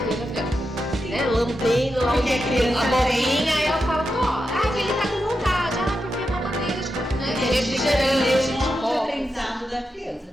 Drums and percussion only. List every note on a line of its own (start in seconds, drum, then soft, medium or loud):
0.11 snare loud
0.11 ride loud
0.37 clap medium
0.37 ride medium
0.45 snare soft
0.52 kick loud
0.52 ride medium
0.78 snare soft
0.78 clap loud
0.78 ride medium
0.93 kick loud
0.93 snare loud
0.93 ride medium
1.19 clap loud
1.19 ride medium
1.34 kick loud
1.34 snare medium
1.47 snare medium
1.60 clap loud
1.68 high tom medium
1.75 mid tom loud
2.01 clap medium
2.01 floor tom loud
2.09 floor tom medium
2.17 kick loud
2.17 ride medium
2.42 snare soft
2.42 clap loud
2.42 ride medium
2.58 kick loud
2.58 snare loud
2.58 ride medium
2.84 clap loud
2.84 ride medium
2.98 kick loud
2.98 ride medium
3.24 clap loud
3.24 ride medium
3.39 snare loud
3.39 ride medium
3.65 clap medium
3.65 ride medium
3.74 snare soft
3.81 kick loud
3.81 ride medium
4.07 clap loud
4.07 ride medium
4.22 kick loud
4.22 snare loud
4.22 ride medium
4.48 clap loud
4.48 ride medium
4.63 kick loud
4.63 ride medium
4.89 clap medium
4.89 ride medium
5.04 snare loud
5.04 ride medium
5.30 clap medium
5.30 ride medium
5.38 snare soft
5.45 kick loud
5.45 ride medium
5.72 clap loud
5.72 ride medium
5.87 kick medium
5.87 snare loud
5.87 ride medium
6.13 clap loud
6.13 ride medium
6.28 kick loud
6.28 ride medium
6.54 clap loud
6.54 ride medium
6.69 snare loud
6.69 ride medium
6.95 clap medium
6.95 ride medium
7.04 snare soft
7.10 kick loud
7.10 ride medium
7.36 snare soft
7.36 clap loud
7.36 ride medium
7.52 kick loud
7.52 snare loud
7.52 ride medium
7.78 clap loud
7.78 ride medium
7.93 kick loud
7.93 snare medium
8.19 snare medium
8.19 clap loud
8.34 snare loud
8.47 snare medium
8.60 kick loud
8.60 clap medium
8.60 crash medium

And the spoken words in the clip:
criança já fica né, lambendo lá Porque a criança a boquinha, aí ela fala, tô, ah, que ele tá com vontade, ah, porque é mamadeira de, né, de refrigerante, o de modo de aprendizado da criança.